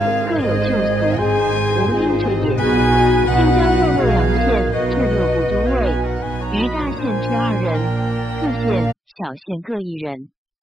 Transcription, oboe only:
0, 0, Header, 1, 2, 480
1, 0, Start_track
1, 0, Tempo, 750939
1, 265, Time_signature, 3, 2, 24, 8
1, 751, Tempo, 705053
1, 2671, Tempo, 748130
1, 5071, Tempo, 717703
1, 5868, End_track
2, 0, Start_track
2, 0, Title_t, "Oboe"
2, 0, Program_c, 0, 68
2, 0, Note_on_c, 0, 68, 85
2, 268, Note_off_c, 0, 68, 0
2, 274, Note_on_c, 0, 68, 87
2, 758, Note_on_c, 0, 72, 94
2, 768, Note_off_c, 0, 68, 0
2, 1478, Note_off_c, 0, 72, 0
2, 1715, Note_on_c, 0, 71, 127
2, 2159, Note_off_c, 0, 71, 0
2, 2192, Note_on_c, 0, 71, 92
2, 2675, Note_on_c, 0, 68, 98
2, 2684, Note_off_c, 0, 71, 0
2, 3149, Note_on_c, 0, 66, 88
2, 3158, Note_off_c, 0, 68, 0
2, 3742, Note_on_c, 0, 68, 70
2, 3751, Note_off_c, 0, 66, 0
2, 3864, Note_on_c, 0, 71, 67
2, 3874, Note_off_c, 0, 68, 0
2, 3978, Note_off_c, 0, 71, 0
2, 3982, Note_on_c, 0, 70, 56
2, 4099, Note_on_c, 0, 71, 66
2, 4109, Note_off_c, 0, 70, 0
2, 4216, Note_off_c, 0, 71, 0
2, 4220, Note_on_c, 0, 73, 55
2, 4342, Note_on_c, 0, 75, 62
2, 4351, Note_off_c, 0, 73, 0
2, 4468, Note_on_c, 0, 73, 63
2, 4477, Note_off_c, 0, 75, 0
2, 4592, Note_on_c, 0, 72, 80
2, 4602, Note_off_c, 0, 73, 0
2, 5073, Note_on_c, 0, 70, 66
2, 5084, Note_off_c, 0, 72, 0
2, 5553, Note_off_c, 0, 70, 0
2, 5557, Note_on_c, 0, 70, 69
2, 5859, Note_off_c, 0, 70, 0
2, 5868, End_track
0, 0, End_of_file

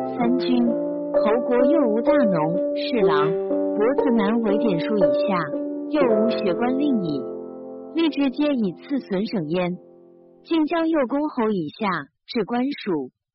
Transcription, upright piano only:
0, 0, Header, 1, 2, 480
1, 0, Start_track
1, 0, Key_signature, -1, "major"
1, 0, Tempo, 930233
1, 107, Time_signature, 6, 3, 24, 8
1, 1549, Tempo, 996678
1, 2509, Tempo, 1079137
1, 5317, End_track
2, 0, Start_track
2, 0, Title_t, "Upright piano"
2, 0, Program_c, 0, 0
2, 0, Control_c, 0, 64, 127
2, 0, Note_on_c, 0, 48, 49
2, 0, Note_on_c, 0, 60, 38
2, 0, Note_on_c, 0, 69, 42
2, 0, Note_on_c, 0, 72, 43
2, 86, Note_off_c, 0, 69, 0
2, 90, Note_off_c, 0, 48, 0
2, 95, Note_off_c, 0, 72, 0
2, 101, Note_off_c, 0, 60, 0
2, 109, Note_on_c, 0, 53, 51
2, 113, Control_c, 0, 64, 0
2, 191, Control_c, 0, 64, 127
2, 346, Note_on_c, 0, 62, 40
2, 589, Note_on_c, 0, 74, 44
2, 814, Note_off_c, 0, 62, 0
2, 821, Note_on_c, 0, 62, 43
2, 1058, Note_off_c, 0, 74, 0
2, 1065, Note_on_c, 0, 74, 41
2, 1300, Note_off_c, 0, 62, 0
2, 1308, Note_on_c, 0, 62, 36
2, 1530, Note_off_c, 0, 53, 0
2, 1538, Note_off_c, 0, 74, 0
2, 1545, Note_off_c, 0, 62, 0
2, 1551, Note_on_c, 0, 55, 47
2, 1555, Control_c, 0, 64, 0
2, 1627, Control_c, 0, 64, 127
2, 1788, Note_on_c, 0, 62, 36
2, 2020, Note_on_c, 0, 70, 38
2, 2256, Note_off_c, 0, 62, 0
2, 2263, Note_on_c, 0, 62, 39
2, 2514, Note_on_c, 0, 74, 38
2, 2739, Note_off_c, 0, 62, 0
2, 2746, Note_on_c, 0, 62, 34
2, 2958, Note_on_c, 0, 41, 37
2, 2962, Note_off_c, 0, 70, 0
2, 2963, Note_off_c, 0, 55, 0
2, 2969, Note_off_c, 0, 74, 0
2, 2969, Note_on_c, 0, 48, 35
2, 2974, Note_on_c, 0, 57, 36
2, 2975, Note_off_c, 0, 62, 0
2, 2984, Note_on_c, 0, 65, 34
2, 2985, Control_c, 0, 64, 0
2, 2992, Note_on_c, 0, 72, 34
2, 3000, Note_on_c, 0, 76, 38
2, 3073, Control_c, 0, 64, 127
2, 5059, Note_off_c, 0, 41, 0
2, 5070, Note_off_c, 0, 48, 0
2, 5072, Note_off_c, 0, 57, 0
2, 5077, Note_off_c, 0, 65, 0
2, 5081, Note_off_c, 0, 72, 0
2, 5085, Note_off_c, 0, 76, 0
2, 5317, End_track
0, 0, End_of_file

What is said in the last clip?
三军，侯国又无大农、侍郎，伯子南为典书以下，又无学官令矣。吏治皆以次损省焉。晋江右公侯以下至官属，